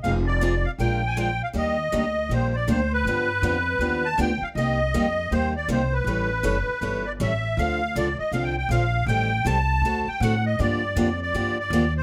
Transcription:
X:1
M:4/4
L:1/16
Q:"Swing" 1/4=159
K:Gm
V:1 name="Accordion"
f2 d4 f2 g2 _a2 g2 f2 | e8 c2 d2 c2 =B2- | =B8- B2 a2 g2 f2 | e8 c2 d2 c2 =B2- |
=B8- B2 d2 =e4 | f4 d2 e2 (3f2 g2 g2 f4 | g4 a6 g2 ^f2 e2 | d4 d2 d4 d4 c2 |]
V:2 name="Steel-string acoustic guitar"
[F,CE_A]2 z2 [F,CEA] z3 [F,_A,DFB]2 z2 [F,A,DFB] z3 | [E,G,B,DG]2 z2 [E,G,B,DG] z3 [E,G,B,DG]2 z2 [E,G,B,DG] z3 | [D,F,=B,DG]2 z2 [D,F,B,DG] z3 [D,F,B,DG]2 z2 [D,F,B,DG] z3 | [C,G,B,EG]2 z2 [C,G,B,EG] z3 [C,G,B,EG]2 z2 [C,G,B,EG] z3 |
[=E,G,^C=EA]2 z2 [E,G,CEA] z3 [E,G,CEA]2 z2 [E,G,CEA] z3 | [D,F,CDA]2 z2 [D,F,CDA] z3 [D,F,CDA]2 z2 [D,F,CDA] z3 | [E,G,CGA]2 z2 [E,G,CGA] z3 [D,A,C^FA]2 z2 [D,A,CFA] z3 | [D,F,B,DG]2 z2 [D,F,B,DG] z3 [D,F,B,DG]2 z2 [D,F,B,DG] z3 |]
V:3 name="Upright bass" clef=bass
F,,,8 B,,,8 | E,,4 D,,4 B,,,4 D,,4 | G,,4 F,,4 E,,4 D,,2 z2 | C,,4 F,,4 E,,4 C,,4 |
A,,,4 ^F,,,2 z2 G,,,4 A,,,4 | D,,4 ^C,,2 z2 =C,,4 B,,,4 | A,,,4 C,,4 D,,2 z2 A,,4 | G,,4 F,,4 G,,4 E,,4 |]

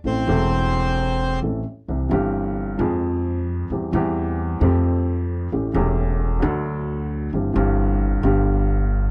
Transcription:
X:1
M:4/4
L:1/8
Q:1/4=132
K:Am
V:1 name="Bandoneon"
[Cc]6 z2 | [K:C] z8 | z8 | z8 |
z8 |]
V:2 name="Upright piano" clef=bass
[A,,,A,,E,A,CA] [E,,,E,,E,A,CA]4- [E,,,E,,E,A,CA] [A,,,A,,E,A,CA] z | [K:C] [C,,C,E,G,CG] [G,,,G,,E,G,CG]3 [F,,F,_A,C_A]4 | [E,,E,G,CG] [E,,E,G,CG]3 [F,,F,A,CG]4 | [A,,,A,,E,A,^CG] [E,,,E,,E,A,CG]3 [D,,D,^F,A,DA]4 |
[G,,,G,,E,G,CG] [G,,,G,,E,G,CG]3 [G,,,G,,D,G,B,G]4 |]
V:3 name="Upright bass" clef=bass
A,,, E,,,4- E,,, A,,, z | [K:C] C,, G,,,3 F,,4 | E,, E,,3 F,,4 | A,,, E,,,3 D,,4 |
G,,, G,,,3 G,,,4 |]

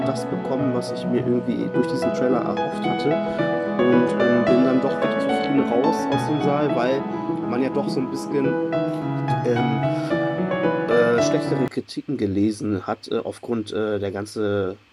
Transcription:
X:1
M:3/4
L:1/16
Q:1/4=109
K:E
V:1 name="Grand piano"
e4 d6 z2 | B2 e4 g2 f2 e2 | =d3 c B2 d2 e4 | c2 f4 a2 g2 f2 |
e8 z4 | B2 e4 g2 f2 e2 | =d3 c B2 d2 e4 |]
V:2 name="Grand piano" clef=bass
B,, B, F, B, B,, F, B, F, B,, B, F, B, | E, B, G, B, E, G, B, G, E, B, G, B, | E, B, G, B, E, G, B, G, E, B, G, B, | A, C A, C A, C A, C B,, D F, D |
E, E G, E E, G, E G, E, E G, E | E,2 D,2 C,2 B,,2 C,2 D,2 | E,2 F,2 E,4 =D,2 C,2 |]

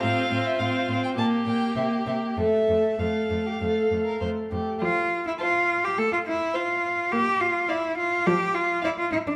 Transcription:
X:1
M:4/4
L:1/16
Q:1/4=104
K:F
V:1 name="Violin"
f3 e f3 g a2 g2 e2 e2 | e4 f8 z4 | z4 a4 z4 f4 | z4 f4 z4 f4 |]
V:2 name="Violin"
F8 G8 | A4 A3 G A3 B c2 G2 | z4 c4 z4 c4 | z4 d4 z4 d4 |]
V:3 name="Cello"
A,,2 A,,2 A,,2 A,,2 B,,2 B,,2 C,2 C,2 | F,,2 F,,2 F,,2 F,,2 F,,2 F,,2 F,,2 F,,2 | F3 E F3 G A F E2 F4 | G2 F2 E2 F2 G2 F2 E F E D |]
V:4 name="Viola"
C2 C2 C2 C2 B,2 B,2 B,2 B,2 | A,2 A,2 A,2 A,2 A,2 A,2 A,2 A,2 | F,4 z4 A,4 z4 | B,4 z4 F,4 z4 |]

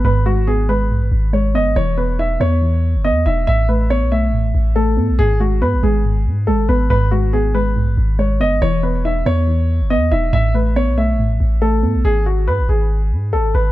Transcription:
X:1
M:4/4
L:1/16
Q:1/4=140
K:G#phr
V:1 name="Grand piano"
B2 F2 G2 B6 c2 d2 | c2 B2 e2 c6 d2 e2 | e2 B2 c2 e6 A4 | G2 F2 B2 G6 A2 B2 |
B2 F2 G2 B6 c2 d2 | c2 B2 e2 c6 d2 e2 | e2 B2 c2 e6 A4 | G2 F2 B2 G6 A2 B2 |]
V:2 name="Synth pluck"
[G,,G,B,]2 G,2 B,2 G,2 G,,4 G,2 B,2 | E,2 B,2 D2 B,2 E,4 B,2 D2 | A,,2 A,2 B,2 A,2 A,,4 A,2 B,2 | G,,2 G,2 B,2 G,2 G,,4 G,2 B,2 |
G,,2 G,2 B,2 G,2 G,,4 G,2 B,2 | E,2 B,2 D2 B,2 E,4 B,2 D2 | A,,2 A,2 B,2 A,2 A,,4 A,2 B,2 | z16 |]
V:3 name="808-style bass" clef=bass
G,,,8 B,,, G,,, G,,,4 F,,, G,,, | E,,,6 E,,4- E,, F,,,3/2 E,,3/2 E,,,2 | A,,,4- A,,, B,,,2- B,,,/2 A,,,2- A,,,/2 A,,,4 A,, A,,, | G,,,4 G,, G,,, G,,,4 G,,2 G,,,2 G,,,2 |
G,,,8 B,,, G,,, G,,,4 F,,, G,,, | E,,,6 E,,4- E,, F,,,3/2 E,,3/2 E,,,2 | A,,,4- A,,, B,,,2- B,,,/2 A,,,2- A,,,/2 A,,,4 A,, A,,, | G,,,4 G,, G,,, G,,,4 G,,2 G,,,2 G,,,2 |]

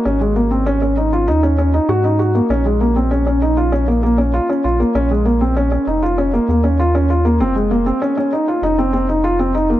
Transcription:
X:1
M:4/4
L:1/16
Q:1/4=98
K:Bbm
V:1 name="Felt piano"
D A, B, C D D E F E D D E G E G B, | D A, B, C D D E F D B, B, D F D F B, | D A, B, C D D E F D B, B, D F D F B, | C A, B, C D D E F E C C E F C E B, |]
V:2 name="Sub bass" clef=bass
A,,,8 E,,4 A,,4 | B,,,12 z2 B,,,2 | B,,,6 F,,,4 E,,6 | F,,,4 z4 F,,,8 |]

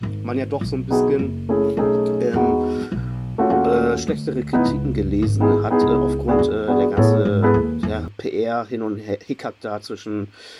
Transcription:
X:1
M:4/4
L:1/8
Q:"Swing" 1/4=208
K:C#m
V:1 name="Upright piano"
z6 [B,DFG] z | z2 [A,CEG] z [A,CDG]3 z | [G,B,DF]3 z4 [A,C^EF] | [A,C^EF]3 z4 [B,D=EB] |
z4 z [B,DEG] z [B,DEG]- | [B,DEG]2 z [B,=DFG] z2 [B,DFG] z | [B,EGAc] z2 [B,EGAB] z4 |]
V:2 name="Upright bass" clef=bass
G,,,4 B,,,4 | F,,,4 B,,,4 | E,,3 z B,,,3 z | D,,4 =D,,3 D,, |
C,,4 G,,,3 z | C,,4 E,,4 | A,,2 G,,2 D,,2 E,,2 |]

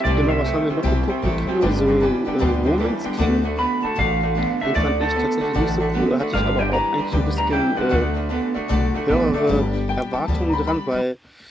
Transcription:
X:1
M:4/4
L:1/8
Q:"Swing" 1/4=153
K:G
V:1 name="Clean electric guitar"
d e6 z | z8 | z2 b a =f3 e | d A6 z |
=f g _b2 z b g ^f- | f z6 z | z8 |]
V:2 name="Upright piano"
[ceg] [ceg] [ceg] [ceg] [ceg] [ceg] [ceg] [ceg] | [Bdg] [Bdg] [Bdg] [Bdg] [Bdg] [Bdg] [Bdg] [Bdg] | [Adf] [Adf] [Adf] [Adf] [Adf] [Adf] [Adf] [Adf] | [Ada] [Adf] [Adf] [Adf] [Adf] [Adf] [Adf] [Adf] |
[Bdg] [Bdg] [Bdg] [Bdg] [Bdg] [Bdg] [Bdg] [Bde] | [Adf] [Adf] [Adf] [Adf] [Adf] [Adf] [Adf] [Ade] | [G,B,D] z g a2 [_b=b] b2 |]
V:3 name="Steel-string acoustic guitar"
[C,G,CEG] [CEG] [G,CEG] [CEG] [C,G,CEG] [CEG] [G,CEG] [CEG] | [G,,D,G,B,DG] [G,B,DG] [G,B,DG] [G,B,DG] [G,,D,G,B,DG] [G,B,DG] [G,B,DG] [G,B,DG] | [D,A,DFA] [DFA] [A,DFA] [DFA] [D,A,DFA] [DFA] [A,DFA] [DFA] | [D,A,DFA] [DFA] [A,DFA] [DFA] [D,A,DFA] [DFA] [A,DFA] [DFA] |
[G,,D,G,DGB] [G,DGB] [G,DGB] [G,DGB] [G,,D,G,DGB] [G,DGB] [G,DGB] [G,DGB] | [D,A,DFA] [DFA] [A,DFA] [DFA] [D,A,DFA] [DFA] [A,DFA] [DFA] | [G,,D,G,B,DG] [G,B,DG] [G,B,DG] [G,B,DG] [G,,D,G,B,DG] [G,B,DG] [G,B,DG] [G,B,DG] |]
V:4 name="Clean electric guitar" clef=bass
[C,G,] [C,G,] [C,A,] [C,G,] [C,G,] [C,G,] [C,A,] [C,G,] | [G,,D,] [G,,D,] [G,,E,] [G,,D,] [G,,D,] [G,,D,] [G,,E,] [G,,D,] | [D,A,] [D,A,] [D,B,] [D,A,] [D,A,] [D,A,] [D,B,] [D,A,] | [D,A,] [D,A,] [D,B,] [D,A,] [D,A,] [D,A,] [D,B,] [D,A,] |
[G,,D,] [G,,D,] [G,,E,] [G,,D,] [G,,D,] [G,,D,] [G,,E,] [G,,D,] | [D,A,] [D,A,] [D,B,] [D,A,] [D,A,] [D,A,] [D,B,] [D,A,] | z8 |]
V:5 name="Upright bass" clef=bass
C,,3 z B,,, z A,,, z | G,,,3 z D,,3 z | D,,3 z A,,,3 z | D,,3 z A,,,3 z |
G,,,3 z D,,3 z | D,,3 z B,,, z A,,, z | G,,,3 z D,,3 z |]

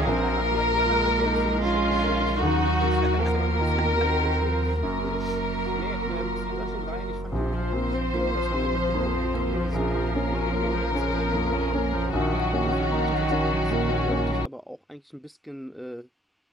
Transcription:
X:1
M:3/4
L:1/16
Q:1/4=75
K:Bbm
V:1 name="Violin section"
B8 F4 | G4 B8 | B8- B3 z | c12 |
B12 | G12 |]
V:2 name="Felt piano"
B,,,2 B2 F2 E2 F2 B2 | E,,2 B2 g2 F2 G2 B2 | G,,2 B2 G2 F2 G2 B2 | B,,,2 C2 F2 C2 F,,2 C2 |
B,,,2 D2 F2 D2 F,,2 D2 | B,,,2 D2 E2 D2 B,,2 D2 |]
V:3 name="Viola"
C2 B,6 D4 | E4 B,4 C4 | B,8- B,3 z | C, F, B, C B, F, C, F, B, C B, F, |
D, F, B, D B, F, D, F, B, D B, F, | E, G, B, D B, G, E, G, B, D B, G, |]
V:4 name="Cello" clef=bass
F,4 A,8 | G,4 F,2 E,2 E,2 F,2 | G,8- G,3 z | F,12- |
F,12 | E,12 |]
V:5 name="Sub bass" clef=bass
B,,,12 | E,,12 | G,,,12 | B,,,12- |
B,,,12 | B,,,12 |]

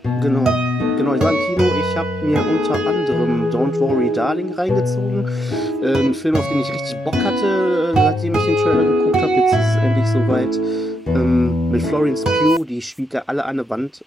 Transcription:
X:1
M:4/4
L:1/8
Q:1/4=77
K:E
V:1 name="Twelve-string acoustic guitar"
z d2 c B2 G G- | G4- G z2 B | [K:C#m] c2 B2 F G2 F | E2 z4 z B |]
V:2 name="Nylon-string guitar"
B,,2 [A,B,D]2 F,,2 [A,B,D]2 | E,2 [DEG]2 B,,2 [DEG]2 | [K:C#m] C,2 [B,CE]2 G,,2 [B,CE]2 | A,,2 [A,CE]2 E,,2 [A,CE]2 |]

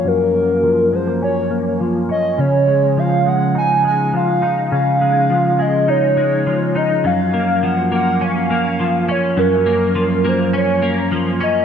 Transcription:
X:1
M:4/4
L:1/16
Q:1/4=103
K:Gb
V:1 name="Soft synth lead"
B6 =c2 d4 z2 e2 | d4 f2 g2 a2 a2 f4 | f6 e2 d6 e2 | f4 g2 g2 f6 d2 |
B6 =c2 d4 z2 e2 |]
V:2 name="Clean electric guitar" clef=bass
[G,,F,B,D]2 B,2 F,2 A, B, D2 B,2 F,2 D2 | D,2 A,2 F,2 A,2 E2 A,2 F,2 E2 | D,2 A,2 F,2 A,2 E2 A,2 F,2 E2 | G,,2 B,2 F,2 B,2 D2 B,2 F,2 D2 |
G,,2 B,2 F,2 B,2 D2 B,2 F,2 D2 |]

